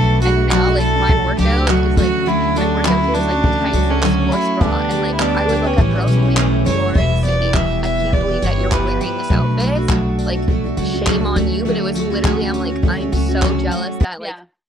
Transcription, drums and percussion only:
0.22 tambourine medium
0.51 clap loud
0.80 tambourine medium
1.09 kick loud
1.39 tambourine medium
1.68 clap loud
1.97 kick loud
1.97 tambourine medium
2.56 tambourine medium
2.85 clap loud
3.15 tambourine medium
3.44 kick loud
3.73 tambourine medium
4.03 clap loud
4.32 tambourine medium
4.61 kick loud
4.91 tambourine medium
5.20 clap loud
5.49 tambourine medium
5.78 kick loud
6.08 tambourine medium
6.37 clap loud
6.66 tambourine medium
6.95 kick loud
7.25 tambourine medium
7.54 kick loud
7.54 clap loud
7.84 tambourine medium
8.13 kick loud
8.42 tambourine medium
8.72 kick loud
8.72 clap loud
9.01 tambourine medium
9.30 kick loud
9.60 tambourine medium
9.89 kick loud
9.89 clap loud
10.19 tambourine medium
10.48 kick loud
10.77 tambourine medium
11.07 kick loud
11.07 clap loud
11.36 kick loud
11.36 tambourine medium
11.95 tambourine medium
12.24 kick loud
12.24 clap loud
12.54 tambourine medium
12.83 kick loud
13.13 tambourine medium
13.42 kick loud
13.42 clap loud
13.71 tambourine medium
14.01 kick loud

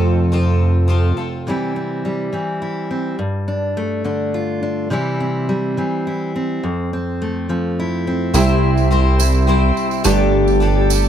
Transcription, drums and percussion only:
8.34 tambourine medium
8.77 tambourine soft
9.20 tambourine medium
9.34 tambourine soft
9.77 tambourine soft
9.91 tambourine soft
10.04 tambourine loud
10.48 tambourine soft
10.90 tambourine loud
11.04 tambourine soft

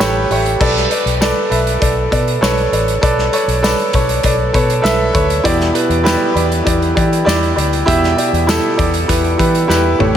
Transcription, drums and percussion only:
0.00 snare loud
0.00 tambourine medium
0.31 open hi-hat medium
0.46 closed hi-hat medium
0.61 kick loud
0.61 crash loud
0.77 snare soft
0.91 closed hi-hat medium
1.07 closed hi-hat soft
1.22 snare loud
1.22 tambourine medium
1.52 closed hi-hat medium
1.67 closed hi-hat soft
1.82 kick medium
1.82 closed hi-hat medium
2.12 kick medium
2.12 closed hi-hat medium
2.28 closed hi-hat soft
2.43 snare loud
2.43 tambourine loud
2.58 closed hi-hat soft
2.73 closed hi-hat medium
2.88 closed hi-hat soft
3.03 kick loud
3.03 closed hi-hat loud
3.19 snare soft
3.33 closed hi-hat medium
3.49 closed hi-hat medium
3.64 snare loud
3.64 tambourine medium
3.79 closed hi-hat soft
3.93 kick medium
3.93 closed hi-hat medium
4.09 closed hi-hat medium
4.23 kick medium
4.23 closed hi-hat medium
4.54 kick medium
4.54 closed hi-hat medium
4.70 closed hi-hat soft
4.85 snare loud
4.85 tambourine loud
5.15 kick loud
5.15 closed hi-hat medium
5.30 closed hi-hat medium
5.45 kick loud
5.45 closed hi-hat loud
5.61 snare soft
5.61 closed hi-hat soft
5.75 closed hi-hat medium
5.91 closed hi-hat soft
6.06 snare loud
6.06 tambourine medium
6.37 closed hi-hat medium
6.52 closed hi-hat soft
6.67 kick medium
6.67 closed hi-hat loud
6.82 closed hi-hat soft
6.97 kick medium
6.97 closed hi-hat medium
7.13 closed hi-hat soft
7.27 snare loud
7.27 tambourine medium
7.43 closed hi-hat soft
7.58 closed hi-hat medium
7.73 closed hi-hat soft
7.88 kick loud
7.88 closed hi-hat medium
8.04 snare soft
8.04 closed hi-hat soft
8.18 closed hi-hat medium
8.34 closed hi-hat soft
8.49 snare loud
8.49 tambourine medium
8.79 kick medium
8.79 closed hi-hat medium
8.94 closed hi-hat medium
9.09 kick medium
9.09 closed hi-hat medium
9.24 closed hi-hat soft
9.39 kick medium
9.39 closed hi-hat medium
9.55 closed hi-hat soft
9.70 snare medium
9.70 tambourine medium
10.00 mid tom medium

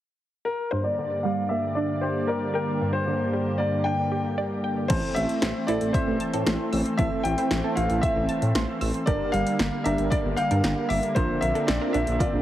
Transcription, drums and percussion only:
4.90 kick loud
4.90 closed hi-hat medium
4.90 crash medium
5.16 closed hi-hat medium
5.29 closed hi-hat medium
5.42 snare loud
5.42 closed hi-hat medium
5.68 closed hi-hat medium
5.81 closed hi-hat medium
5.94 kick medium
5.94 closed hi-hat medium
6.20 closed hi-hat medium
6.34 closed hi-hat medium
6.46 snare loud
6.46 closed hi-hat medium
6.73 open hi-hat medium
6.86 closed hi-hat medium
6.99 kick loud
6.99 closed hi-hat medium
7.25 closed hi-hat medium
7.38 closed hi-hat medium
7.51 snare loud
7.51 closed hi-hat medium
7.77 closed hi-hat medium
7.90 closed hi-hat medium
8.03 kick medium
8.03 closed hi-hat medium
8.29 closed hi-hat medium
8.42 closed hi-hat medium
8.55 snare loud
8.55 closed hi-hat medium
8.81 open hi-hat medium
8.94 closed hi-hat medium
9.07 kick loud
9.07 closed hi-hat medium
9.34 closed hi-hat medium
9.47 closed hi-hat medium
9.59 snare loud
9.59 closed hi-hat medium
9.86 closed hi-hat medium
9.98 closed hi-hat medium
10.12 kick medium
10.12 closed hi-hat medium
10.37 closed hi-hat medium
10.51 closed hi-hat medium
10.64 snare loud
10.64 closed hi-hat medium
10.90 open hi-hat medium
11.03 closed hi-hat medium
11.16 kick loud
11.16 closed hi-hat medium
11.42 closed hi-hat medium
11.55 closed hi-hat medium
11.68 snare loud
11.68 closed hi-hat medium
11.94 closed hi-hat medium
12.07 closed hi-hat medium
12.20 kick medium
12.20 closed hi-hat medium

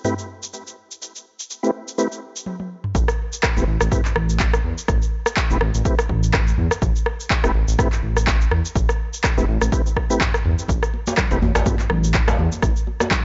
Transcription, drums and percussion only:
0.04 mid tom medium
0.04 cabasa medium
0.19 cabasa soft
0.43 cabasa medium
0.54 cabasa medium
0.67 cabasa soft
0.91 cabasa medium
1.02 cabasa medium
1.16 cabasa soft
1.40 cabasa medium
1.50 cabasa medium
1.64 cabasa soft
1.88 cabasa medium
1.99 cabasa medium
2.12 cabasa soft
2.36 cabasa medium
2.46 high tom medium
2.60 high tom medium
2.84 mid tom medium
2.95 kick loud
2.95 cabasa medium
3.08 cross-stick medium
3.08 cabasa soft
3.33 cabasa medium
3.43 kick loud
3.43 cross-stick medium
3.43 clap loud
3.43 cabasa medium
3.57 cabasa soft
3.81 cross-stick loud
3.81 cabasa medium
3.92 kick loud
3.92 mid tom loud
3.92 cabasa medium
4.05 clap soft
4.05 cabasa soft
4.16 cross-stick medium
4.30 cabasa medium
4.40 kick loud
4.40 clap loud
4.40 cabasa medium
4.54 cross-stick loud
4.54 cabasa soft
4.78 cabasa medium
4.88 kick loud
4.88 cross-stick medium
4.88 cabasa medium
5.02 cabasa soft
5.26 cross-stick loud
5.26 cabasa medium
5.37 kick loud
5.37 clap loud
5.37 cabasa medium
5.51 cabasa soft
5.61 cross-stick medium
5.75 cabasa medium
5.85 kick loud
5.85 cabasa medium
5.99 cross-stick loud
5.99 cabasa soft
6.09 kick medium
6.23 cabasa medium
6.34 kick loud
6.34 cross-stick medium
6.34 clap loud
6.34 mid tom medium
6.34 cabasa medium
6.47 cabasa soft
6.58 mid tom medium
6.71 cross-stick loud
6.71 cabasa medium
6.82 kick loud
6.82 cabasa medium
6.96 cabasa soft
7.06 cross-stick medium
7.20 cabasa medium
7.30 kick loud
7.30 clap loud
7.30 cabasa medium
7.44 cross-stick loud
7.44 cabasa soft
7.68 cabasa medium
7.79 kick loud
7.79 cross-stick medium
7.79 mid tom medium
7.79 cabasa medium
7.92 clap soft
7.92 cabasa soft
8.17 cross-stick medium
8.17 cabasa medium
8.27 kick loud
8.27 clap loud
8.27 cabasa medium
8.41 cabasa soft
8.51 cross-stick medium
8.65 cabasa medium
8.76 kick loud
8.76 cabasa medium
8.89 cross-stick medium
8.89 cabasa soft
9.14 cabasa medium
9.24 kick loud
9.24 cross-stick medium
9.24 clap loud
9.24 cabasa medium
9.38 cabasa soft
9.61 cross-stick medium
9.61 cabasa medium
9.72 kick loud
9.72 cabasa medium
9.86 cabasa soft
9.96 kick medium
9.96 cross-stick medium
10.11 cabasa medium
10.21 kick loud
10.21 clap loud
10.21 mid tom medium
10.21 cabasa medium
10.34 cross-stick medium
10.34 cabasa soft
10.45 mid tom medium
10.59 cabasa medium
10.68 kick loud
10.68 muted conga medium
10.68 cabasa medium
10.83 cross-stick medium
10.83 cabasa soft
10.94 muted conga soft
11.07 djembe slap medium
11.07 high conga medium
11.07 cabasa medium
11.17 kick loud
11.17 cross-stick medium
11.17 clap loud
11.17 muted conga medium
11.17 low conga medium
11.17 cabasa medium
11.31 djembe slap medium
11.31 djembe tone medium
11.31 cabasa soft
11.42 high conga loud
11.42 djembe bass medium
11.55 cross-stick medium
11.55 djembe slap loud
11.55 muted conga soft
11.55 cabasa medium
11.66 kick loud
11.66 mid tom loud
11.66 high conga loud
11.66 djembe tone medium
11.66 cabasa medium
11.79 clap soft
11.79 muted conga soft
11.79 cabasa soft
11.90 cross-stick medium
11.90 low conga medium
12.04 muted conga soft
12.04 cabasa medium
12.14 kick loud
12.14 clap loud
12.14 cabasa medium
12.28 cross-stick medium
12.28 djembe slap loud
12.28 low conga medium
12.28 cabasa soft
12.39 muted conga medium
12.39 high conga medium
12.52 djembe tone medium
12.52 cabasa medium
12.62 kick loud
12.62 cross-stick medium
12.62 muted conga soft
12.62 cabasa medium
12.76 cabasa soft
12.87 muted conga soft
13.00 cross-stick medium
13.00 djembe slap medium
13.00 high conga medium
13.00 cabasa medium
13.11 kick loud
13.11 clap loud
13.11 muted conga medium
13.11 low conga loud
13.11 cabasa medium

